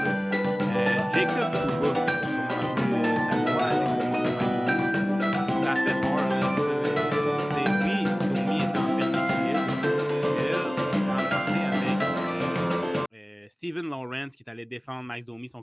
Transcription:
<<
  \new Staff \with { instrumentName = "Mandolin" } { \time 4/4 \key g \major \tempo 4 = 110 g''8 b''4 a''8 g''16 fis''16 e''4 fis''16 g''16~ | g''8 b''4 a''8 fis''16 e''16 fis''4 dis''16 e''16~ | e''8 g''4 e''16 fis''8. a''4 c''16 d''16~ | d''8 fis''16 e''16 d''4 g''4. r8 |
\key c \major r8 e''16 f''8. e''8 c''8 b'4 r8 | r8 e''16 f''8. e''8 e''8 d''4 r8 | }
  \new Staff \with { instrumentName = "Cavaquinho" } { \time 4/4 \key g \major <d' g' b' d''>8 <d' g' b' d''>16 <d' g' b' d''>16 r16 <g' b' d''>8 <g' b' d''>16 <e' g' b' d''>16 <g' b' d''>16 <e' g' b' d''>16 <e' g' b' d''>16 r16 <g' b' d''>16 <e' g' b' d''>16 <g' b' d''>16 | <d' g' c'' ees''>8 <d' g' c'' ees''>16 <d' g' c'' ees''>16 r16 <g' c'' ees''>8 <g' c'' ees''>16 <dis' a' b' dis''>16 <a' b' dis''>16 <dis' a' b' dis''>16 <dis' a' b' dis''>16 r16 <a' b' dis''>16 <dis' a' b' dis''>16 <a' b' dis''>16 | <e' g' b' d''>8 <e' g' b' d''>16 <e' g' b' d''>16 r16 <g' b' d''>8 <g' b' d''>16 <e' g' c'' e''>16 <g' c'' e''>16 <e' g' c'' e''>16 <e' g' c'' e''>16 r16 <g' c'' e''>16 <e' g' c'' e''>16 <g' c'' e''>16 | <d' a' d'' fis''>8 <d' a' d'' fis''>16 <d' a' d'' fis''>16 r16 <a' d'' fis''>8 <a' d'' fis''>16 <d' g' b' f''>16 <g' b' f''>16 <d' g' b' f''>16 <d' g' b' f''>16 r16 <g' b' f''>16 <d' g' b' f''>16 <g' b' f''>16 |
\key c \major <e' g' c'' e''>16 <g' c'' e''>16 r16 <g' c'' e''>16 <e' g' c'' e''>8 <e' g' c'' e''>16 <g' c'' e''>16 <f' a' c'' d''>16 <a' c'' d''>16 r16 <a' c'' d''>8 <a' c'' d''>16 <f' a' c'' d''>16 <a' c'' d''>16 | <f' g' c'' d''>16 <g' c'' d''>16 r16 <g' c'' d''>16 <f' g' c'' d''>8 <f' g' c'' d''>16 <g' c'' d''>16 <f' a' c'' d''>16 <a' c'' d''>16 r16 <a' c'' d''>8 <a' c'' d''>16 <f' a' c'' d''>16 <a' c'' d''>16 | }
  \new Staff \with { instrumentName = "Nylon-string guitar" } { \time 4/4 \key g \major << { <d' g' b'>8 <d' g' b'>8. <d' g' b'>8. <d' g' b'>8 r16 <d' g' b'>8. <d' g' b'>8 | <ees' g' d''>16 r16 <ees' g' d''>8 r16 <ees' g' d''>8. <a dis' fis'>8 r16 <a dis' fis'>8. <a dis' fis'>16 r16 | <g d' e'>16 r16 <g d' e'>8. <g d' e'>8. <g c' e'>8. <g c' e'>8. <g c' e'>8 | <fis a d'>8 <fis a d'>8 r16 <fis a d'>8. <f b d'>8 r16 <f b d'>8. <f b d'>8 |
\key c \major <g c' e'>16 <g c' e'>8. <g c' e'>8. r16 <c' f' a'>16 r16 <c' f' a'>16 <c' f' a'>8. <c' f' a'>16 r16 | <f c' d'>8. <f c' d'>8. <f c' d'>16 r16 <c' d' a'>8 r16 <c' d' a'>8. <c' d' a'>16 r16 | } \\ { g4 d4 e4 b,4 | c'4 g4 b,4 fis4 | b,4 b,4 c4 g,4 | d4 a,4 g,4 d4 |
c4 g,4 d4 a,4 | g,4 d4 f4 f4 | } >> }
  \new Staff \with { instrumentName = "Nylon-string guitar" } { \clef bass \time 4/4 \key g \major g,4 g,4 e,4 e,4 | c4 bes,4 b,4 b,4 | b,4 g4 c4 c4 | d4 d4 g,4 g,4 |
\key c \major c8 r8 c8. c16 d4 d8 r8 | g,8 r8 g,8. g,16 f,4 f,8 r8 | }
  \new DrumStaff \with { instrumentName = "Drums" } \drummode { \time 4/4 <hh bd>8 <hh ss>16 bd16 <hh bd ss>16 hh16 <hh ss>16 bd16 <hh bd>16 <hh ss>16 hh16 <bd ss>16 <hh bd>16 <hh ss>16 hh16 <bd ss>16 | <hh bd>8 <hh ss>16 bd16 <hh bd ss>16 hh16 <hh ss>16 <hh bd>16 <hh bd>16 <hh ss>16 hh16 <bd ss>16 <hh bd>16 <hh ss>16 hh16 <bd ss>16 | <hh bd>8 <hh ss>16 bd16 <hh bd ss>16 hh16 <hh ss>16 bd16 <hh bd>16 <hh ss>16 hh16 <bd ss>16 <hh bd>16 <hh ss>16 hh16 <bd ss>16 | <hh bd>8 <hh ss>16 bd16 <hh bd ss>16 hh16 <hh ss>16 <hh bd>16 <hh bd>16 <hh ss>16 hh16 <bd ss>16 <hh bd>16 <hh ss>16 hh16 <bd ss>16 |
<bd cymr ss>8 <cymr ss>16 <bd cymr>16 <bd cymr ss>8 <cymr ss>16 <bd cymr ss>16 <bd cymr>16 ss16 cymr16 <bd cymr ss>16 <bd cymr>16 ss16 cymr16 <bd cymr ss>16 | <bd cymr ss>8 <cymr ss>16 <bd cymr>16 <bd cymr ss>8 <cymr ss>16 <bd cymr ss>16 <bd cymr>16 ss16 cymr16 <bd cymr ss>16 <bd cymr>16 ss16 cymr16 <bd cymr ss>16 | }
>>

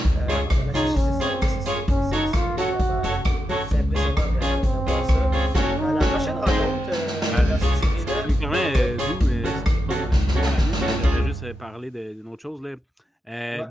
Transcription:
<<
  \new Staff \with { instrumentName = "Clean electric guitar" } { \time 4/4 \key des \major \tempo 4 = 131 r8 <f' aes' des''>16 r8. <f' aes' des''>16 r8. <f' aes' des''>16 r8. <f' aes' des''>16 r16 | r8 <ges' a' des''>16 r8. <ges' a' des''>16 r8. <ges' a' des''>16 r8. <ges' a' des''>16 r16 | r8 <f' aes' des''>16 r8. <f' aes' des''>16 r8. <f' aes' des''>16 r8. <f' aes' des''>16 r16 | <ges' a' des''>8 r8 <ges' a' des''>8 r8 <ees' aes' c''>8 r4. |
r8 <f' aes' des''>16 r8. <f' aes' des''>16 r8. <f' aes' des''>16 r8. <f' aes' des''>16 r16 | r8 <des' ges' a'>16 r8. <des' ges' a'>16 r8. <des' ges' a'>16 r8. <des' ges' a'>16 r16 | <des' f' aes'>8 r2. r8 | }
  \new Staff \with { instrumentName = "Upright piano" } { \time 4/4 \key des \major r8 <des' f' aes' des''>16 r8. <des' f' aes' des''>16 r8. <des' f' aes' des''>16 r8. <des' f' aes' des''>16 r16 | r8 <des' ges' a' des''>16 r8. <des' ges' a' des''>16 r8. <des' ges' a' des''>16 r8. <des' ges' a' des''>16 r16 | r8 <des' f' aes' des''>16 r8. <des' f' aes' des''>16 r8. <des' f' aes' des''>16 r8. <des' f' aes' des''>16 r16 | <des' ges' a' des''>8 r8 <des' ges' a' des''>8 r8 <c' ees' aes' c''>8 r4. |
r8 <des' f' aes' des''>16 r8. <des' f' aes' des''>16 r8. <des' f' aes' des''>16 r8. <des' f' aes' des''>16 r16 | r8 <des' ges' a' des''>16 r8. <des' ges' a' des''>16 r8. <des' ges' a' des''>16 r8. <des' ges' a' des''>16 r16 | <des' f' aes' des''>8 r2. r8 | }
  \new Staff \with { instrumentName = "Trombone" } { \time 4/4 \key des \major r4. ees'8 des'8 c'4 r8 | des'8 ees'8 f'8 ges'2 r8 | r4. des'8 c'2 | des'8 ees'8 des'8 c'2 r8 |
r1 | r1 | r1 | }
  \new Staff \with { instrumentName = "Upright bass" } { \clef bass \time 4/4 \key des \major des,4 c,4 bes,,8 aes,,8 aes,,4 | ges,,4 a,,4 aes,,8 f,,8 ges,,8 aes,,8 | des,4 bes,,4 aes,,8 c,8 des,4 | ges,,8 r8 ges,,8 r8 aes,,8 r4. |
des,8 c,8 bes,,4 aes,,4 aes,,4 | ges,,8 aes,,8 a,,4 des,4 aes,,8 a,,8 | des,8 r2. r8 | }
  \new DrumStaff \with { instrumentName = "Drums" } \drummode { \time 4/4 <hh bd>8 hh8 <hh bd ss>8 hh8 <hh bd>8 hh8 <hh bd ss>8 hh8 | <hh bd>8 hh8 <hh bd ss>8 hh8 <hh bd>8 hh8 <hh bd ss>8 hho8 | <hh bd>8 hh8 <hh bd ss>8 hh8 <hh bd>8 hh8 <hh bd ss>8 hho8 | <cymc bd sn>4 <bd sn>4 <cymc bd sn>4 \tuplet 3/2 { sn8 sn8 sn8 } |
<cymc bd>8 hh8 <hh bd ss>8 hh8 <hh bd>8 hh8 <hh bd ss>8 hh8 | <hh bd>8 hh8 <hh bd ss>8 hh8 \tuplet 3/2 { <bd sn>8 sn8 sn8 <bd sn>8 sn8 sn8 } | <cymc bd>4 r4 r4 r4 | }
>>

